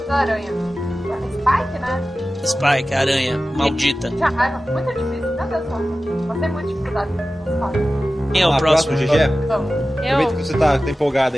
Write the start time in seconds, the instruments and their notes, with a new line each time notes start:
Already playing: celesta A#4
0.07 double bass D#2
0.21 celesta G#4
0.48 double bass F3, celesta G#4
0.76 double bass F2, celesta F4
1.05 celesta G4
1.18 double bass C2
1.33 celesta G#4
1.45 double bass F2
1.60 celesta D#5
1.87 double bass F2, celesta C5
2.15 double bass G2, celesta A#4
2.43 celesta C5
2.57 double bass C#3
2.72 celesta A#4
2.86 double bass G2
2.99 celesta G4
3.27 double bass D#3, celesta G4
3.55 double bass D#2, celesta D#4
3.83 celesta F4
3.97 double bass A#1
4.12 celesta G4
4.24 double bass D#2
4.40 celesta D#5
4.67 double bass C3, celesta C5
4.96 double bass D#2, celesta A#4
5.23 celesta C5
5.37 double bass D#2
5.51 celesta A#4
5.65 double bass D#2
5.78 celesta G#4
6.07 double bass F3, celesta G#4
6.34 double bass F2, celesta F4
6.63 celesta G4
6.76 double bass C2
6.91 celesta G#4
7.04 double bass F2
7.19 celesta D#5
7.46 double bass D#2, celesta C5
7.74 double bass C#2, celesta G#4, frame drum
8.02 celesta G4
8.16 double bass C#2
8.30 celesta G#4
8.44 double bass C#2
8.58 celesta A#4, frame drum
8.85 double bass C#3, celesta A#4
9.13 double bass C#2, celesta A#4, frame drum
9.42 celesta A#4
9.56 double bass G#1
9.70 celesta C5
9.84 double bass C#2
9.97 celesta C#5, frame drum
10.25 double bass F2, celesta A#4
10.53 double bass C2, celesta G4, frame drum
10.82 celesta F4